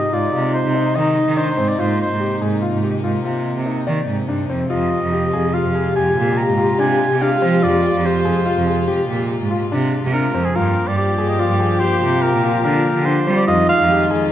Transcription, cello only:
0.13 0.31 G#2 medium
0.34 0.51 C3 medium
0.65 0.83 C3 medium
0.96 1.22 D#3 medium
1.27 1.53 D#3 medium
1.59 1.67 G#2 medium
1.79 2.05 G#2 medium
2.11 2.28 G#2 medium
2.41 2.59 G#2 medium
2.73 2.90 G#2 medium
3.04 3.21 G#2 medium
3.25 3.42 C3 medium
3.56 3.73 C3 medium
3.87 4.04 D#3 medium
4.08 4.26 G#2 medium
4.28 4.47 G2 medium
4.49 4.68 F2 medium
4.70 4.97 F2 medium
5.01 5.19 F2 medium
5.34 5.51 F2 medium
5.65 5.82 F2 medium
5.96 6.14 F2 medium
6.17 6.34 A#2 loud
6.49 6.66 G#2 medium
6.79 7.06 C3 medium
7.10 7.37 C3 medium
7.41 7.50 F3 loud
7.63 7.89 F2 medium
7.94 8.12 F2 medium
8.25 8.43 F2 medium
8.57 8.74 F2 medium
8.88 9.06 F2 medium
9.09 9.26 A#2 medium
9.41 9.58 G#2 medium
9.72 9.98 C3 medium
10.03 10.30 C3 medium
10.34 10.43 F2 medium
10.55 10.82 G2 medium
10.87 11.04 G2 medium
11.18 11.35 G2 medium
11.49 11.67 G2 medium
11.80 11.98 G2 medium
12.01 12.19 C3 loud
12.33 12.50 A#2 medium
12.64 12.90 D3 medium
12.96 13.22 D3 medium
13.27 13.36 G3 loud
13.48 13.74 F2 medium
13.80 13.97 F2 medium
14.11 14.28 F2 medium

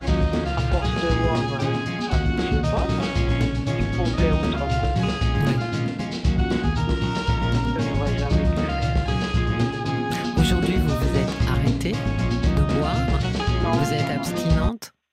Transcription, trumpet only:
0.08 0.44 D#5 medium
0.45 0.81 F5 medium
0.83 1.57 G#5 loud
1.60 2.10 G#5 medium
2.09 2.62 F#5 medium
2.63 3.00 D#5 medium
3.01 3.62 C#5 medium
3.66 4.12 C#5 medium
4.13 4.55 D#5 medium
4.53 4.94 F5 medium
4.99 5.54 G#5 medium
5.57 5.94 F5 medium
6.38 6.62 F#5 medium
6.63 6.75 G#5 medium
6.76 7.75 A#5 medium
7.79 8.34 C#5 medium
8.33 8.69 D#5 medium
8.69 9.05 F5 medium
9.05 9.80 G#5 medium
9.85 10.33 G#5 medium
10.38 10.86 F#5 medium
10.88 11.25 D#5 medium
11.28 11.62 C#5 medium
11.93 12.49 C#5 medium
12.48 12.83 D#5 medium
12.84 13.19 F5 medium
13.23 13.29 F#5 medium
13.39 13.73 G#5 medium
13.77 14.23 F5 medium
14.27 14.69 D#5 medium

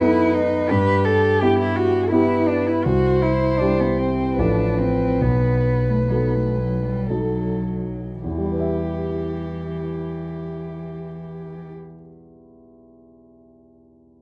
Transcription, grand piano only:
0.00 0.72 F#2 medium
0.00 0.73 B3 soft
0.00 0.73 D#4 soft
0.00 0.02 A4 soft
0.00 0.67 A4 soft
0.71 1.39 G2 medium
1.42 2.08 B3 soft
1.42 2.08 E4 soft
1.42 2.08 G4 soft
2.12 2.80 B3 soft
2.12 2.80 E4 soft
2.12 2.81 G4 soft
2.86 3.58 C2 soft
3.61 4.34 G3 soft
3.61 4.34 E4 soft
3.61 4.34 G4 soft
4.38 5.18 A1 medium
4.38 5.17 F3 soft
4.38 5.17 F4 soft
4.38 5.18 A4 soft
5.21 6.07 B1 soft
6.10 7.06 F#3 soft
6.10 7.06 D#4 soft
6.10 7.06 A4 soft
7.10 8.20 F#3 soft
7.10 8.20 D#4 soft
7.10 8.20 A4 soft
8.24 11.72 E2 soft
8.31 11.79 E3 soft
8.38 11.86 G3 soft
8.45 11.93 E4 soft
8.52 12.00 B4 soft
8.59 12.07 E5 soft

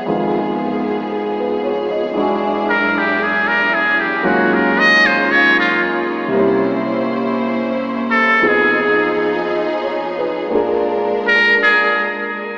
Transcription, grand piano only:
0.00 0.17 F#5 soft
0.06 2.15 F2 soft
0.06 2.15 D#3 soft
0.06 2.15 G#3 soft
0.06 2.16 B3 soft
0.06 2.16 F4 medium
1.11 1.60 G#4 soft
1.40 1.83 B4 soft
1.64 1.96 C#5 soft
1.91 2.26 D#5 soft
2.14 4.23 E2 medium
2.14 4.24 E3 soft
2.14 4.23 G#3 soft
2.14 4.25 D4 soft
2.19 4.26 F#4 medium
4.23 6.33 D#2 medium
4.23 6.33 D#3 soft
4.23 6.33 F#3 medium
4.23 6.33 G#3 medium
4.23 6.33 C#4 medium
4.23 6.34 F4 medium
6.28 8.40 C3 medium
6.28 8.41 G3 soft
6.34 8.43 A#3 soft
6.34 8.44 C#4 soft
6.39 8.45 E4 medium
8.42 10.52 F2 soft
8.42 10.52 F3 soft
8.42 10.52 B3 soft
8.42 10.52 D#4 soft
8.42 10.52 G#4 medium
9.48 10.14 D#5 soft
9.83 10.37 C#5 soft
10.18 10.72 B4 soft
10.50 12.57 A#2 medium
10.50 12.57 A#3 soft
10.50 12.57 D4 soft
10.54 12.57 F4 soft
10.54 12.57 G#4 medium

